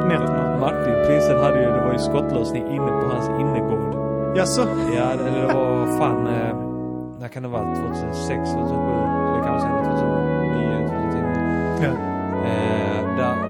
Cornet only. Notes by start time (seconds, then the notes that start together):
Already playing: B4
0.59 F#5
0.94 E5
1.31 D5
1.67 F#5
2.03 E5
2.40 B4
2.77 C#5
3.93 E5
5.13 D#5
7.53 F#4
7.91 G#4
8.67 B4
9.05 C#5
9.42 D#5
9.62 C#5
9.81 B4
10.88 A4
11.24 G#4
11.80 B4
11.96 A4
12.33 B4
13.05 C#5
13.43 D#5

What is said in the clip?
nätterna. Martin, prinsen hade ju, det var ju skottlossning inne på hans innergård. Jaså? Ja, eller det var fan, eh, när kan det vara? 2006, 2007, eller kanske senare 2009, 2010 någon gång. Ja. Eh, där,